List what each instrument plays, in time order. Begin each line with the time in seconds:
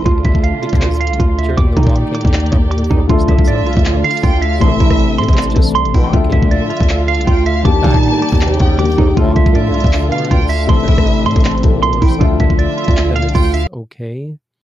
Already playing: string section A3 D4
0.05 808-style bass D2, string section D3 F4, clean electric guitar F4, kick, closed hi-hat
0.25 808-style bass D2, clean electric guitar E5, kick, closed hi-hat
0.35 kick
0.43 clean electric guitar F5, closed hi-hat
0.62 clean electric guitar F4, closed hi-hat
0.69 808-style bass D2, kick, closed hi-hat
0.75 closed hi-hat
0.82 clap, closed hi-hat
1.00 clean electric guitar F5, closed hi-hat
1.07 808-style bass C2, closed hi-hat
1.13 closed hi-hat
1.19 808-style bass D2, clean electric guitar F4, kick, closed hi-hat
1.38 clean electric guitar E5, closed hi-hat
1.57 808-style bass D#2, string section D#3 A#3 G4 D5, clean electric guitar D6, kick, closed hi-hat
1.77 808-style bass A#2, clean electric guitar D#4, kick, closed hi-hat
1.83 kick, closed hi-hat
1.89 closed hi-hat
1.96 closed hi-hat
2.15 clean electric guitar D6, closed hi-hat
2.21 808-style bass D#2, kick, closed hi-hat
2.27 closed hi-hat
2.34 clap, closed hi-hat
2.40 closed hi-hat
2.46 closed hi-hat
2.52 808-style bass D#2, kick, closed hi-hat
2.71 clean electric guitar D6, closed hi-hat
2.78 closed hi-hat
2.84 closed hi-hat
2.90 808-style bass D#2, clean electric guitar D#4, kick
3.08 808-style bass D2, grand piano D3 F3 A3 A4 E5, string section D3 A3 D4 F4, clean electric guitar F4, kick, closed hi-hat
3.28 808-style bass C2, clean electric guitar E5, kick, closed hi-hat
3.39 kick
3.47 808-style bass A2, clean electric guitar D5, violin section E5, closed hi-hat
3.62 808-style bass C2
3.66 clean electric guitar F4, closed hi-hat
3.73 808-style bass D2, kick, closed hi-hat
3.79 closed hi-hat
3.85 clap, closed hi-hat
4.04 violin section F5, clean electric guitar F5, closed hi-hat
4.11 closed hi-hat
4.17 closed hi-hat
4.23 808-style bass D2, clean electric guitar F4, violin section G5, kick, closed hi-hat
4.42 clean electric guitar E5, violin section F5, closed hi-hat
4.59 808-style bass A1, grand piano C3 E3 A3 E4 A4, string section A3 C4, violin section E5, clean electric guitar C6, kick, closed hi-hat
4.80 808-style bass A1, clean electric guitar E4, kick, closed hi-hat
4.90 kick, cross-stick
4.99 closed hi-hat
5.18 808-style bass A2, clean electric guitar C6, closed hi-hat
5.23 closed hi-hat
5.28 808-style bass A1, kick, closed hi-hat
5.33 closed hi-hat
5.37 clap, closed hi-hat
5.44 closed hi-hat
5.50 closed hi-hat
5.55 808-style bass A1, grand piano C3 E3 A3 E4 A4, kick, closed hi-hat
5.75 808-style bass C2, clean electric guitar C6, closed hi-hat
5.85 808-style bass A1, closed hi-hat
5.94 808-style bass A1, clean electric guitar E4, violin section G5, kick, open hi-hat
6.11 808-style bass D2, grand piano D3 F3 A3 A4 E5, string section D3 A3 F4, clean electric guitar F4, kick, closed hi-hat
6.32 808-style bass D2, clean electric guitar E5, kick, closed hi-hat
6.42 kick
6.51 clean electric guitar D5, violin section E5, closed hi-hat
6.70 clean electric guitar F4, closed hi-hat
6.77 808-style bass D2, kick, closed hi-hat
6.83 closed hi-hat
6.89 clap, closed hi-hat
7.08 clean electric guitar F5, violin section F5, closed hi-hat
7.15 808-style bass C2, closed hi-hat
7.21 closed hi-hat
7.27 808-style bass D2, clean electric guitar F4, violin section G5, kick, closed hi-hat
7.46 clean electric guitar E5, violin section F5, closed hi-hat
7.63 808-style bass D#2, grand piano D#3 G3 A#3 D4 G4, string section D#3 A#3 G4 D5, violin section A5, clean electric guitar D6, kick, closed hi-hat
7.84 808-style bass A#2, clean electric guitar D#4, kick, closed hi-hat
7.91 kick, closed hi-hat
7.97 closed hi-hat
8.03 closed hi-hat
8.22 clean electric guitar D6, closed hi-hat
8.29 808-style bass D#2, kick, closed hi-hat
8.35 closed hi-hat
8.41 clap, closed hi-hat
8.48 closed hi-hat
8.54 closed hi-hat
8.60 808-style bass D#2, violin section G5, kick, closed hi-hat
8.78 grand piano D#3 G3 A#3 D4 G4, clean electric guitar D6, closed hi-hat
8.85 closed hi-hat
8.92 closed hi-hat
8.98 808-style bass D#2, clean electric guitar D#4, kick
9.15 808-style bass D2, grand piano D3 F3 A3 A4 E5, string section D3 A3 D4 F4, clean electric guitar F4, kick, closed hi-hat
9.36 808-style bass C2, clean electric guitar E5, kick, closed hi-hat
9.46 kick
9.55 808-style bass A2, clean electric guitar D5, violin section E5, closed hi-hat
9.70 808-style bass C2
9.74 clean electric guitar F4, closed hi-hat
9.80 808-style bass D2, kick, closed hi-hat
9.87 closed hi-hat
9.93 clap, closed hi-hat
10.11 violin section F5, clean electric guitar F5, closed hi-hat
10.18 closed hi-hat
10.25 closed hi-hat
10.31 808-style bass D2, clean electric guitar F4, violin section G5, kick, closed hi-hat
10.49 clean electric guitar E5, violin section F5, closed hi-hat
10.67 808-style bass A1, grand piano C3 E3 A3 E4 A4, string section C4, violin section E5, clean electric guitar C6, kick, closed hi-hat
10.88 808-style bass A1, clean electric guitar E4, kick, closed hi-hat
10.98 kick, cross-stick
11.07 closed hi-hat
11.26 808-style bass A2, clean electric guitar C6, closed hi-hat
11.31 closed hi-hat
11.36 808-style bass A1, kick, closed hi-hat
11.40 closed hi-hat
11.45 clap, closed hi-hat
11.51 closed hi-hat
11.58 closed hi-hat
11.63 808-style bass A1, grand piano C3 E3 A3 E4 A4, kick, closed hi-hat
11.83 808-style bass C2, clean electric guitar C6, closed hi-hat
11.93 808-style bass A1, closed hi-hat
12.02 808-style bass A1, clean electric guitar E4, violin section G5, kick, open hi-hat
12.19 808-style bass D2, grand piano D3 F3 A3 A4 E5, string section D3 F4, clean electric guitar F4, kick, closed hi-hat
12.40 808-style bass D2, clean electric guitar E5, kick, closed hi-hat
12.50 kick
12.59 clean electric guitar D5, violin section E5, closed hi-hat
12.77 clean electric guitar F4, closed hi-hat
12.84 808-style bass D2, kick, closed hi-hat
12.91 closed hi-hat
12.97 clap, closed hi-hat
13.16 clean electric guitar F5, violin section F5, closed hi-hat
13.22 808-style bass C2, closed hi-hat
13.29 closed hi-hat
13.35 808-style bass D2, clean electric guitar F4, violin section G5, kick, closed hi-hat
13.54 clean electric guitar E5, violin section F5, closed hi-hat